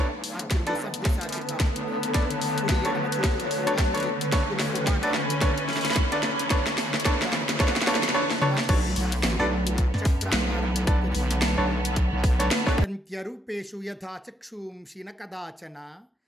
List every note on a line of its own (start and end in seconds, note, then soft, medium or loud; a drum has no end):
0.00 0.22 B1 medium
0.00 8.10 D3 medium
0.00 8.14 D3 medium
0.00 8.10 A3 medium
0.00 4.29 B3 medium
0.12 8.14 B4 medium
0.12 4.15 A5 medium
0.23 0.49 B1 medium
0.23 open hi-hat medium
0.39 closed hi-hat soft
0.44 8.14 C#5 medium
0.51 0.64 A1 loud
0.51 kick medium
0.51 snare soft
0.51 closed hi-hat medium
0.67 1.19 B1 loud
0.67 0.72 D4 medium
0.67 0.72 A4 medium
0.67 0.72 B4 medium
0.67 0.72 D5 loud
0.67 closed hi-hat soft
0.94 closed hi-hat medium
1.05 kick loud
1.05 snare soft
1.05 closed hi-hat medium
1.21 1.58 F#2 medium
1.21 closed hi-hat soft
1.23 closed hi-hat soft
1.29 closed hi-hat soft
1.33 closed hi-hat soft
1.33 open hi-hat medium
1.38 closed hi-hat soft
1.41 closed hi-hat soft
1.49 closed hi-hat soft
1.60 2.13 B1 loud
1.60 kick loud
1.60 snare medium
1.60 closed hi-hat medium
1.76 closed hi-hat soft
2.03 closed hi-hat soft
2.14 2.40 B1 medium
2.14 2.22 D4 medium
2.14 2.22 A4 medium
2.14 2.22 B4 medium
2.14 2.22 D5 medium
2.14 kick loud
2.14 snare medium
2.14 closed hi-hat medium
2.30 closed hi-hat soft
2.41 2.82 B1 loud
2.41 open hi-hat medium
2.58 closed hi-hat soft
2.69 kick medium
2.69 snare medium
2.69 closed hi-hat medium
2.85 3.37 B1 medium
2.85 2.91 D4 medium
2.85 2.91 A4 medium
2.85 2.91 B4 medium
2.85 2.91 C#5 medium
2.85 closed hi-hat soft
3.12 closed hi-hat medium
3.24 kick loud
3.24 snare medium
3.24 closed hi-hat medium
3.39 3.76 B1 loud
3.39 closed hi-hat soft
3.51 open hi-hat medium
3.67 3.72 D4 medium
3.67 3.72 A4 medium
3.67 3.72 B4 medium
3.67 3.72 C#5 loud
3.67 closed hi-hat medium
3.78 kick medium
3.78 snare medium
3.78 closed hi-hat medium
3.94 4.03 D4 medium
3.94 4.03 A4 medium
3.94 4.03 B4 medium
3.94 4.03 C#5 loud
3.94 closed hi-hat soft
3.97 8.15 B5 medium
3.97 closed hi-hat soft
4.00 closed hi-hat soft
4.03 closed hi-hat soft
4.21 closed hi-hat medium
4.32 4.58 B1 loud
4.32 8.11 C#4 medium
4.32 4.40 D4 medium
4.32 4.40 A4 medium
4.32 4.40 B4 medium
4.32 4.40 C#5 loud
4.32 kick loud
4.32 snare medium
4.32 closed hi-hat medium
4.59 4.85 B1 loud
4.59 snare medium
4.59 open hi-hat medium
4.75 closed hi-hat soft
4.87 5.01 A1 medium
4.87 kick medium
4.87 snare medium
4.87 closed hi-hat medium
5.03 5.55 B1 loud
5.03 5.09 D4 medium
5.03 5.09 A4 medium
5.03 5.09 B4 medium
5.03 5.09 D5 loud
5.03 closed hi-hat soft
5.14 snare medium
5.30 closed hi-hat medium
5.41 5.49 D4 medium
5.41 5.49 A4 medium
5.41 5.49 B4 medium
5.41 5.49 C#5 loud
5.41 kick loud
5.41 snare medium
5.41 closed hi-hat medium
5.57 5.94 F#2 loud
5.57 closed hi-hat soft
5.69 snare soft
5.69 open hi-hat soft
5.73 snare soft
5.73 open hi-hat soft
5.77 open hi-hat soft
5.81 snare medium
5.81 closed hi-hat medium
5.81 open hi-hat soft
5.85 open hi-hat soft
5.88 snare medium
5.88 open hi-hat soft
5.90 open hi-hat soft
5.93 6.49 B1 loud
5.93 kick loud
5.93 snare medium
5.93 closed hi-hat medium
5.93 open hi-hat medium
6.12 6.18 D4 medium
6.12 6.18 A4 medium
6.12 6.18 B4 medium
6.12 6.18 D5 loud
6.12 closed hi-hat soft
6.23 snare medium
6.39 closed hi-hat medium
6.50 6.76 B1 loud
6.50 6.59 D4 loud
6.50 6.59 A4 medium
6.50 6.59 B4 medium
6.50 6.59 C#5 loud
6.50 kick loud
6.50 snare medium
6.50 closed hi-hat medium
6.67 snare medium
6.67 closed hi-hat soft
6.78 7.19 B1 medium
6.78 snare medium
6.78 open hi-hat medium
6.94 snare medium
7.00 closed hi-hat soft
7.05 7.13 D4 loud
7.05 7.13 A4 medium
7.05 7.13 B4 medium
7.05 7.13 C#5 loud
7.05 kick medium
7.05 snare loud
7.05 closed hi-hat medium
7.21 7.58 D2 loud
7.21 snare medium
7.21 closed hi-hat soft
7.33 snare medium
7.49 snare medium
7.49 closed hi-hat soft
7.60 8.01 B1 medium
7.60 7.68 D4 loud
7.60 7.68 A4 loud
7.60 7.68 B4 medium
7.60 7.68 C#5 loud
7.60 kick loud
7.60 snare medium
7.60 closed hi-hat medium
7.68 snare medium
7.76 snare medium
7.76 closed hi-hat soft
7.82 snare medium
7.87 7.95 D4 loud
7.87 7.95 A4 loud
7.87 7.95 B4 loud
7.87 7.95 C#5 loud
7.87 snare loud
7.87 open hi-hat medium
7.95 snare medium
8.03 snare medium
8.03 closed hi-hat medium
8.09 snare medium
8.14 8.22 D4 loud
8.14 8.22 A4 medium
8.14 8.22 B4 loud
8.14 8.22 C#5 loud
8.30 snare medium
8.42 8.49 D4 loud
8.42 8.49 A4 loud
8.42 8.50 B4 loud
8.42 8.49 C#5 loud
8.42 mid tom medium
8.58 snare medium
8.69 8.95 B1 medium
8.69 12.84 D3 medium
8.69 12.84 A3 medium
8.69 12.84 B3 loud
8.69 8.77 D4 loud
8.69 8.77 A4 medium
8.69 8.77 B4 medium
8.69 8.77 C#5 loud
8.69 kick loud
8.69 closed hi-hat medium
8.69 crash loud
8.96 9.22 B1 loud
8.96 open hi-hat medium
9.12 closed hi-hat medium
9.22 9.37 A1 loud
9.22 12.84 A5 medium
9.22 snare loud
9.22 closed hi-hat medium
9.40 9.92 B1 loud
9.40 9.45 D4 loud
9.40 9.45 A4 medium
9.40 9.45 B4 medium
9.40 9.45 D5 loud
9.67 closed hi-hat medium
9.78 kick medium
9.78 closed hi-hat medium
9.94 10.31 F#2 loud
9.94 snare soft
10.05 kick loud
10.05 open hi-hat medium
10.21 closed hi-hat medium
10.32 10.86 B1 loud
10.32 snare loud
10.32 closed hi-hat medium
10.76 closed hi-hat medium
10.87 11.13 B1 loud
10.87 10.95 D4 medium
10.87 10.95 A4 medium
10.87 10.95 B4 medium
10.87 10.95 D5 medium
10.87 kick loud
10.87 closed hi-hat medium
11.15 11.55 B1 loud
11.15 open hi-hat medium
11.31 snare soft
11.31 closed hi-hat medium
11.42 snare loud
11.42 closed hi-hat medium
11.58 12.10 B1 loud
11.58 11.63 D4 medium
11.58 11.63 A4 medium
11.58 11.63 B4 medium
11.58 11.63 C#5 medium
11.85 closed hi-hat medium
11.96 kick medium
11.96 closed hi-hat medium
12.12 12.49 B1 loud
12.24 kick loud
12.24 open hi-hat medium
12.39 12.45 D4 loud
12.39 12.45 A4 medium
12.39 12.45 B4 medium
12.39 12.45 C#5 loud
12.39 snare soft
12.39 closed hi-hat medium
12.51 snare loud
12.51 closed hi-hat medium
12.66 12.75 D4 medium
12.66 12.75 A4 medium
12.66 12.75 B4 medium
12.66 12.75 C#5 loud
12.66 kick medium
12.66 snare soft
12.78 kick loud
12.78 snare soft